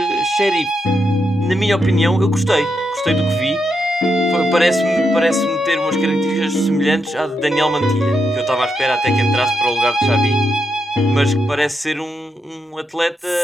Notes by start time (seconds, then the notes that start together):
Already playing: G#5
0.85 G#2 F#3 B3 C#4 D#4 B4
1.80 G#2 F#3 B3 C#4 D#4 A#4
2.48 B4
2.77 B4
2.97 C#5
3.06 G#2 F#3 B3 C#4 D#4 A#4 D#5
3.72 F5
4.01 F#3 C4 D#4 F4 A4 F5
4.67 E5
4.96 G#3 C4 C#4 E4 A#4
5.31 C#5
5.91 G3 C#4 D#4 E4 A#4
6.54 G3 C#4 D#4 E4 A#4
7.07 A#4 G5
7.19 G4 D#5
7.38 E4 C#5
7.51 B4
7.81 G#2 B3 C#4 D#4 F#4 A#4 B4
8.01 C#5
8.13 D#5
8.63 F#5
8.76 G#5
9.07 G#2 B3 C#4 D#4 F#4 A#4
10.01 G#2 B3 C#4 D#4 F#4 G#4
10.96 G#2 B3 C#4 D#4 F#4 A#4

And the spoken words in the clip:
Sheriff, na minha opinião, eu gostei. Gostei do que vi. Parece-me parece ter umas características semelhantes à de Daniel Mantilha, que eu estava à espera até que entrasse para o lugar de Xabi, mas que parece ser um, um atleta